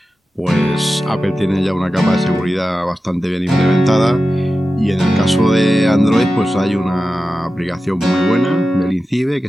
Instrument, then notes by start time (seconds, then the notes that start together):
steel-string acoustic guitar
0.47 D3 F#3 A3 D4
0.51 F#4
1.96 D3 F#3 A3 D4 F#4
2.35 D3 F#3
3.47 F#2 C#3 F#3 A3
3.51 C#4 F#4
4.99 F#2 C#3 F#3 A3 C#4 F#4
6.12 F#3 B3 C#4 F#4
6.17 B2
8.01 B2 F#3 B3 C#4 F#4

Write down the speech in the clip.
pues Apple tiene ya una capa de seguridad bastante bien implementada. Y en el caso de Android, pues hay una aplicación muy buena del INCIBE que